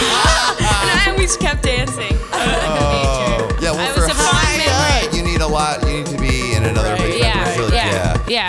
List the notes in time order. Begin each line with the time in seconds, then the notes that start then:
Already playing: D#5
0.01 C4, cross-stick, open hi-hat
0.14 low woodblock
0.24 C2, kick
0.48 cross-stick, open hi-hat, low woodblock
0.60 F1 F4, mid tom
0.71 kick, cross-stick, low woodblock
0.83 C3, cross-stick
0.94 F1, open hi-hat
1.07 F4, cowbell, low woodblock
1.18 kick
1.30 cross-stick, low woodblock
1.41 F1 F3, open hi-hat
1.53 kick
1.64 kick, cross-stick, low woodblock
1.76 F1 C3, mid tom
1.87 C4, open hi-hat, low woodblock
2.11 C2, kick, cross-stick
2.23 low woodblock
2.34 open hi-hat, cowbell
2.46 F1 F3, cross-stick, low woodblock
2.57 cross-stick
2.69 G#3
2.80 C2, mid tom, open hi-hat, low woodblock
2.93 G3, cross-stick
3.03 F4, kick, cross-stick, closed hi-hat
3.11 A#4
3.16 closed hi-hat
3.27 F1 F3, open hi-hat, low woodblock
3.39 cross-stick, closed hi-hat, cowbell
3.50 kick, cross-stick, closed hi-hat, low woodblock
3.62 F1 F3, closed hi-hat
3.73 F3, open hi-hat
3.86 cross-stick, closed hi-hat, low woodblock
3.97 C2 G#5, kick, closed hi-hat
4.09 low woodblock
4.20 F3, cross-stick, open hi-hat
4.32 F1, closed hi-hat, mid tom
4.43 kick, cross-stick, closed hi-hat, low woodblock
4.55 G3, closed hi-hat
4.66 F2 F5, cross-stick, open hi-hat, cowbell, low woodblock
4.79 D#3 F5, closed hi-hat
4.90 kick, closed hi-hat
5.02 cross-stick, closed hi-hat, low woodblock
5.13 F1 F3, open hi-hat
5.25 kick, closed hi-hat, low woodblock
5.36 kick, cross-stick, closed hi-hat
5.48 F1 F3, cross-stick, closed hi-hat
5.59 F3, open hi-hat, low woodblock
5.72 D#5, closed hi-hat
5.83 C2 D#5, kick, cross-stick, closed hi-hat, low woodblock
5.95 cowbell
6.06 F3, open hi-hat
6.18 F1, closed hi-hat, low woodblock
6.29 kick, cross-stick, closed hi-hat
6.41 G3, closed hi-hat, low woodblock
6.52 F2, mid tom, open hi-hat
6.65 D#3, cross-stick, closed hi-hat
6.76 kick, closed hi-hat, low woodblock
6.88 closed hi-hat
6.99 F1 F3, open hi-hat, low woodblock
7.11 cross-stick, closed hi-hat
7.22 kick, cross-stick, closed hi-hat, cowbell
7.34 F1 F3, closed hi-hat, low woodblock
7.45 F3, cross-stick, open hi-hat
7.58 closed hi-hat, low woodblock
7.69 C2, kick, closed hi-hat
7.92 F3, cross-stick, open hi-hat, low woodblock
8.04 F1, closed hi-hat, mid tom
8.15 kick, cross-stick, closed hi-hat, low woodblock